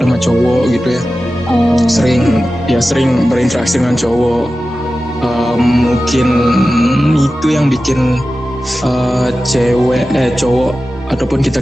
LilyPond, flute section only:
\new Staff \with { instrumentName = "Flute section" } { \time 4/4 \key bes \minor \tempo 4 = 62 des''8. bes'16 c''16 des''16 ees''8 f''4 a''8 r8 | bes''2 ees'''4. des'''8 | c'''4. bes''8 g''4. r8 | }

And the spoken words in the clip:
sama cowok gitu ya. Oh. Sering ya sering berinteraksi dengan cowok. Um, mungkin itu yang bikin uh, cewek eh cowok ataupun kita